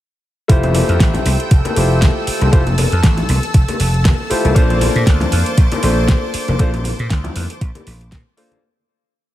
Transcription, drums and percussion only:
0.49 kick loud
0.49 closed hi-hat medium
0.63 closed hi-hat soft
0.63 low conga loud
0.74 open hi-hat loud
0.74 high conga loud
0.89 closed hi-hat soft
1.00 kick loud
1.00 snare loud
1.00 closed hi-hat medium
1.14 closed hi-hat soft
1.14 low conga loud
1.25 open hi-hat loud
1.25 high conga medium
1.40 closed hi-hat medium
1.51 kick loud
1.51 closed hi-hat medium
1.65 closed hi-hat medium
1.65 high conga loud
1.76 open hi-hat loud
2.02 kick loud
2.02 snare loud
2.02 closed hi-hat medium
2.02 high conga medium
2.27 open hi-hat loud
2.41 closed hi-hat soft
2.41 high conga medium
2.53 kick loud
2.53 closed hi-hat medium
2.67 closed hi-hat soft
2.67 low conga loud
2.78 open hi-hat loud
2.78 high conga loud
2.92 closed hi-hat soft
3.03 kick loud
3.03 snare loud
3.03 closed hi-hat medium
3.17 closed hi-hat soft
3.17 low conga medium
3.29 open hi-hat loud
3.29 high conga medium
3.43 closed hi-hat medium
3.54 kick loud
3.54 closed hi-hat medium
3.68 closed hi-hat medium
3.68 high conga medium
3.80 open hi-hat loud
3.94 closed hi-hat soft
4.05 kick loud
4.05 snare loud
4.05 closed hi-hat medium
4.05 high conga medium
4.31 open hi-hat loud
4.45 closed hi-hat soft
4.45 high conga medium
4.56 kick loud
4.56 closed hi-hat medium
4.70 closed hi-hat soft
4.70 low conga medium
4.81 open hi-hat loud
4.81 high conga loud
4.96 closed hi-hat soft
5.07 kick loud
5.07 snare loud
5.07 closed hi-hat medium
5.20 closed hi-hat soft
5.20 low conga loud
5.32 open hi-hat loud
5.32 high conga medium
5.46 closed hi-hat medium
5.58 kick loud
5.58 closed hi-hat medium
5.72 closed hi-hat medium
5.72 high conga loud
5.83 open hi-hat loud
6.08 kick loud
6.08 snare loud
6.08 closed hi-hat medium
6.08 high conga medium
6.34 open hi-hat loud
6.48 closed hi-hat soft
6.48 high conga medium
6.59 kick loud
6.59 closed hi-hat medium
6.74 closed hi-hat soft
6.74 low conga loud
6.84 open hi-hat loud
6.84 high conga medium
6.99 closed hi-hat soft
7.10 kick loud
7.10 snare loud
7.10 closed hi-hat medium
7.24 closed hi-hat soft
7.24 low conga loud
7.36 open hi-hat loud
7.36 high conga medium
7.50 closed hi-hat medium
7.61 kick loud
7.61 closed hi-hat medium
7.75 closed hi-hat medium
7.75 high conga medium
7.87 open hi-hat loud
8.01 closed hi-hat soft
8.11 kick loud
8.11 snare loud
8.11 closed hi-hat medium
8.11 high conga medium
8.37 open hi-hat loud
8.51 closed hi-hat soft
8.51 high conga medium

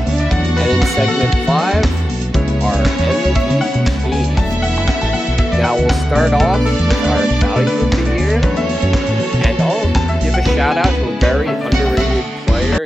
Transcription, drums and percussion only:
0.06 open hi-hat medium
0.06 high conga medium
0.18 closed hi-hat medium
0.31 kick medium
0.31 closed hi-hat medium
0.31 low conga medium
0.44 closed hi-hat soft
0.44 muted conga soft
0.44 high conga medium
0.57 open hi-hat medium
0.70 closed hi-hat medium
0.82 kick loud
0.82 snare loud
0.82 clap medium
0.82 muted conga soft
0.95 closed hi-hat medium
1.07 open hi-hat medium
1.07 high conga medium
1.07 low conga medium
1.21 closed hi-hat soft
1.32 kick loud
1.32 closed hi-hat medium
1.32 high conga medium
1.47 closed hi-hat soft
1.58 open hi-hat medium
1.71 closed hi-hat soft
1.71 high conga medium
1.83 kick loud
1.83 snare loud
1.83 clap medium
1.83 muted conga soft
1.97 closed hi-hat soft
2.09 open hi-hat medium
2.09 high conga medium
2.21 closed hi-hat medium
2.34 kick loud
2.34 closed hi-hat medium
2.34 muted conga soft
2.34 low conga medium
2.47 closed hi-hat soft
2.47 muted conga soft
2.47 high conga medium
2.60 open hi-hat medium
2.73 closed hi-hat medium
2.85 kick medium
2.85 snare loud
2.85 clap loud
2.85 muted conga soft
2.98 closed hi-hat medium
2.98 muted conga soft
3.10 open hi-hat medium
3.10 high conga medium
3.10 low conga medium
3.24 closed hi-hat soft
3.35 kick loud
3.35 closed hi-hat medium
3.35 muted conga soft
3.35 high conga medium
3.50 closed hi-hat soft
3.61 open hi-hat medium
3.74 closed hi-hat soft
3.74 high conga medium
3.86 kick loud
3.86 snare loud
3.86 clap medium
3.86 muted conga soft
4.00 closed hi-hat soft
4.12 open hi-hat medium
4.12 high conga medium
4.24 closed hi-hat medium
4.37 kick loud
4.37 closed hi-hat medium
4.37 low conga medium
4.50 closed hi-hat soft
4.50 high conga medium
4.63 open hi-hat medium
4.76 closed hi-hat medium
4.88 kick loud
4.88 snare loud
4.88 clap medium
4.88 muted conga soft
5.01 closed hi-hat medium
5.12 open hi-hat medium
5.12 high conga medium
5.12 low conga medium
5.27 closed hi-hat soft
5.38 kick loud
5.38 closed hi-hat medium
5.38 muted conga soft
5.38 high conga medium
5.52 closed hi-hat soft
5.52 muted conga soft
5.64 open hi-hat medium
5.77 closed hi-hat soft
5.77 high conga medium
5.89 kick loud
5.89 snare loud
5.89 clap loud
6.02 closed hi-hat soft
6.15 open hi-hat medium
6.15 high conga medium
6.27 closed hi-hat soft
6.40 kick loud
6.40 closed hi-hat medium
6.40 muted conga soft
6.40 low conga medium
6.53 closed hi-hat soft
6.53 muted conga soft
6.53 high conga medium
6.66 open hi-hat medium
6.79 closed hi-hat medium
6.91 kick loud
6.91 snare loud
6.91 clap loud
6.91 muted conga soft
7.04 closed hi-hat medium
7.04 muted conga soft
7.16 open hi-hat medium
7.16 high conga medium
7.16 low conga medium
7.30 closed hi-hat medium
7.41 kick loud
7.41 closed hi-hat medium
7.41 high conga medium
7.56 closed hi-hat soft
7.67 open hi-hat medium
7.80 closed hi-hat soft
7.80 high conga medium
7.92 kick loud
7.92 snare loud
7.92 clap medium
7.92 muted conga soft
8.05 closed hi-hat soft
8.05 muted conga soft
8.17 open hi-hat medium
8.17 high conga medium
8.30 closed hi-hat medium
8.42 kick loud
8.42 closed hi-hat medium
8.42 low conga medium
8.56 closed hi-hat soft
8.56 high conga medium
8.69 open hi-hat medium
8.82 closed hi-hat medium
8.93 kick loud
8.93 snare loud
8.93 clap medium
8.93 muted conga soft
9.06 closed hi-hat medium
9.06 muted conga soft
9.18 open hi-hat medium
9.18 high conga medium
9.18 low conga medium
9.32 closed hi-hat soft
9.43 kick loud
9.43 closed hi-hat medium
9.43 high conga medium
9.58 closed hi-hat soft
9.58 muted conga soft
9.70 open hi-hat medium
9.82 closed hi-hat soft
9.82 high conga medium
9.95 kick loud
9.95 snare loud
9.95 clap loud
10.08 closed hi-hat soft
10.20 open hi-hat medium
10.20 high conga medium
10.32 closed hi-hat medium
10.45 kick loud
10.45 snare loud
10.45 crash medium
10.84 kick loud
10.84 snare loud
11.21 kick loud
11.21 snare loud
11.72 kick loud
11.72 snare loud
11.97 kick loud
11.97 snare loud
11.97 crash medium
12.48 kick loud
12.48 crash loud
12.48 low conga medium
12.61 closed hi-hat soft
12.61 muted conga soft
12.61 high conga medium
12.74 open hi-hat medium

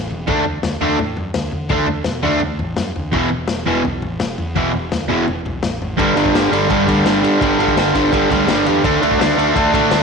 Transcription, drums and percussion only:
0.11 floor tom medium
0.28 kick loud
0.28 floor tom medium
0.46 floor tom medium
0.63 snare loud
0.63 floor tom medium
0.81 floor tom medium
0.99 floor tom medium
1.17 floor tom medium
1.34 snare loud
1.34 floor tom medium
1.52 floor tom medium
1.69 kick loud
1.69 floor tom medium
1.87 floor tom medium
2.04 snare loud
2.04 floor tom medium
2.23 floor tom medium
2.40 floor tom medium
2.59 floor tom medium
2.77 snare loud
2.77 floor tom medium
2.96 floor tom medium
3.13 kick loud
3.13 floor tom medium
3.30 floor tom medium
3.48 snare loud
3.48 floor tom medium
3.66 floor tom medium
3.85 floor tom medium
4.02 floor tom medium
4.20 snare loud
4.20 floor tom medium
4.38 floor tom medium
4.56 kick loud
4.56 floor tom medium
4.74 floor tom medium
4.92 snare loud
4.92 floor tom medium
5.10 floor tom medium
5.28 floor tom medium
5.46 floor tom medium
5.63 snare loud
5.63 floor tom medium
5.82 floor tom medium
5.99 kick loud
5.99 ride medium
6.17 ride medium
6.26 kick medium
6.35 snare loud
6.35 ride loud
6.53 ride medium
6.70 kick loud
6.70 ride loud
6.88 kick medium
6.88 ride medium
7.06 snare loud
7.06 ride loud
7.24 ride medium
7.41 kick loud
7.41 ride loud
7.60 ride medium
7.68 kick medium
7.77 snare loud
7.77 ride loud
7.95 kick medium
7.95 ride medium
8.13 kick loud
8.13 ride loud
8.31 kick medium
8.31 ride medium
8.48 snare loud
8.48 ride loud
8.66 ride medium
8.84 kick loud
8.84 ride loud
9.03 ride medium
9.11 kick medium
9.21 snare loud
9.21 ride medium
9.39 ride medium
9.56 kick loud
9.56 ride loud
9.74 kick medium
9.74 ride medium
9.91 snare loud
9.91 ride loud

